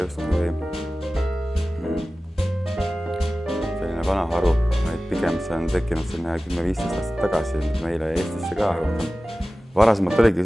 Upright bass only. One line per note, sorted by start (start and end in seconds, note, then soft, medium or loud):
0.00 0.30 D2 medium
0.31 0.71 D#2 medium
0.73 1.13 D2 medium
1.14 1.54 C2 medium
1.55 1.95 D#2 medium
1.97 2.37 E2 medium
2.38 2.78 F#2 medium
2.78 3.19 F2 medium
3.20 3.60 D#2 medium
3.61 4.01 G#1 medium
4.03 4.43 C2 medium
4.44 4.84 A#1 medium
4.85 5.25 G#1 medium
5.26 5.67 F#1 medium
5.67 6.08 A#1 medium
6.09 6.49 D#2 medium
6.50 6.67 D2 medium
6.65 6.78 A#1 medium
6.78 6.91 G1 medium
6.92 7.32 A#1 medium
7.33 7.73 C2 medium
7.74 8.15 D2 medium
8.15 8.56 F2 medium
8.58 8.70 G2 medium
8.70 8.83 F2 soft
8.84 8.97 D#2 medium
8.99 9.39 A#2 medium
9.40 9.80 C3 medium
9.81 10.21 G#2 medium
10.23 10.28 G2 medium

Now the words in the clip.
justkui hmm, selline vana haru, vaid pigem see on tekkinud selline kümme-viisteist aastat tagasi nüüd meile Eestisse ka rohkem. varasemalt oligi